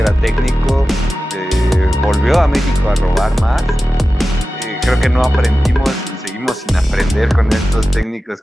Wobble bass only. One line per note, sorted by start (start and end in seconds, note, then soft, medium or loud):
0.07 0.46 D#1 medium
0.48 0.67 D#1 loud
0.69 0.88 F#1 loud
0.89 1.08 D#1 loud
1.51 1.70 A#1 loud
1.72 1.91 D#2 loud
1.93 2.33 C#2 loud
2.34 2.53 F#1 loud
2.55 2.84 F#1 loud
2.86 3.26 D#1 loud
3.28 3.36 E1 loud
3.38 3.77 D#1 medium
3.79 3.98 D#1 loud
4.00 4.19 F#1 loud
4.20 4.39 D#1 loud
4.82 5.02 A#1 medium
5.03 5.22 D#2 loud
5.24 5.64 C#2 loud
5.65 5.84 F#1 loud
6.69 6.88 D#1 loud
6.89 7.08 D#1 loud
7.10 7.50 C#2 loud
7.51 7.60 D#2 loud
7.62 7.81 F#1 loud
7.83 8.03 F#1 loud